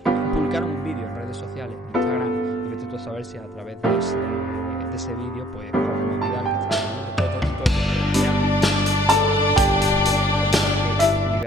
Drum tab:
CC |----------------|----------------|x---------------|
HH |----------------|----------------|--x-xxx-xxx-x-x-|
SD |----------------|------------o---|----o-------o---|
T2 |----------------|--------------o-|----------------|
FT |----------------|---------------o|----------------|
BD |----------------|----------------|o-------o-------|